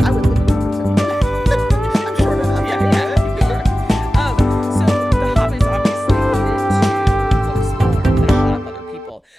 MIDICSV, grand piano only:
0, 0, Header, 1, 2, 480
1, 0, Start_track
1, 0, Key_signature, 1, "major"
1, 0, Tempo, 487805
1, 478, Time_signature, 4, 2, 24, 8
1, 8954, End_track
2, 0, Start_track
2, 0, Title_t, "Grand piano"
2, 0, Program_c, 0, 0
2, 0, Control_c, 0, 64, 127
2, 0, Note_on_c, 0, 43, 67
2, 0, Note_on_c, 0, 55, 69
2, 0, Note_on_c, 0, 59, 66
2, 0, Note_on_c, 0, 62, 68
2, 0, Note_on_c, 0, 67, 63
2, 0, Note_on_c, 0, 71, 78
2, 196, Note_off_c, 0, 43, 0
2, 451, Note_off_c, 0, 55, 0
2, 454, Note_off_c, 0, 59, 0
2, 457, Note_off_c, 0, 62, 0
2, 460, Note_off_c, 0, 67, 0
2, 464, Note_off_c, 0, 71, 0
2, 465, Note_on_c, 0, 57, 69
2, 472, Note_on_c, 0, 62, 62
2, 478, Note_on_c, 0, 43, 68
2, 479, Note_on_c, 0, 67, 64
2, 489, Note_on_c, 0, 69, 79
2, 491, Control_c, 0, 64, 0
2, 673, Control_c, 0, 64, 127
2, 1159, Note_off_c, 0, 43, 0
2, 2118, Note_off_c, 0, 57, 0
2, 2122, Note_off_c, 0, 62, 0
2, 2125, Note_off_c, 0, 67, 0
2, 2130, Note_off_c, 0, 69, 0
2, 2148, Note_on_c, 0, 60, 65
2, 2155, Note_on_c, 0, 62, 60
2, 2160, Note_on_c, 0, 43, 66
2, 2161, Note_on_c, 0, 64, 63
2, 2170, Control_c, 0, 64, 0
2, 2170, Note_on_c, 0, 67, 71
2, 2325, Control_c, 0, 64, 127
2, 2840, Note_off_c, 0, 43, 0
2, 3111, Note_on_c, 0, 76, 71
2, 3338, Note_off_c, 0, 76, 0
2, 3357, Note_on_c, 0, 78, 74
2, 3581, Note_off_c, 0, 78, 0
2, 3598, Note_on_c, 0, 79, 64
2, 3821, Note_off_c, 0, 79, 0
2, 3840, Note_on_c, 0, 81, 73
2, 4035, Note_off_c, 0, 60, 0
2, 4038, Note_off_c, 0, 62, 0
2, 4041, Note_off_c, 0, 64, 0
2, 4046, Note_off_c, 0, 67, 0
2, 4062, Note_off_c, 0, 81, 0
2, 4084, Note_on_c, 0, 83, 74
2, 4305, Note_off_c, 0, 83, 0
2, 4309, Note_on_c, 0, 59, 79
2, 4321, Note_on_c, 0, 62, 70
2, 4323, Note_on_c, 0, 43, 72
2, 4326, Note_on_c, 0, 67, 71
2, 4333, Control_c, 0, 64, 0
2, 4333, Note_on_c, 0, 69, 81
2, 4485, Control_c, 0, 64, 127
2, 5001, Note_off_c, 0, 43, 0
2, 5960, Note_off_c, 0, 59, 0
2, 5966, Note_off_c, 0, 62, 0
2, 5969, Note_off_c, 0, 67, 0
2, 5972, Note_off_c, 0, 69, 0
2, 5982, Note_on_c, 0, 60, 67
2, 5987, Note_on_c, 0, 64, 62
2, 5992, Note_on_c, 0, 43, 69
2, 5997, Note_on_c, 0, 67, 64
2, 6004, Note_on_c, 0, 69, 76
2, 6011, Control_c, 0, 64, 0
2, 6192, Control_c, 0, 64, 127
2, 6676, Note_off_c, 0, 43, 0
2, 7872, Note_off_c, 0, 60, 0
2, 7874, Note_off_c, 0, 64, 0
2, 7879, Note_off_c, 0, 67, 0
2, 7883, Note_off_c, 0, 69, 0
2, 8151, Note_on_c, 0, 62, 75
2, 8151, Note_on_c, 0, 67, 69
2, 8153, Note_on_c, 0, 59, 77
2, 8153, Note_on_c, 0, 69, 83
2, 8154, Note_on_c, 0, 43, 73
2, 8171, Control_c, 0, 64, 0
2, 8378, Note_off_c, 0, 59, 0
2, 8378, Note_off_c, 0, 62, 0
2, 8378, Note_off_c, 0, 67, 0
2, 8379, Note_off_c, 0, 43, 0
2, 8379, Note_off_c, 0, 69, 0
2, 8954, End_track
0, 0, End_of_file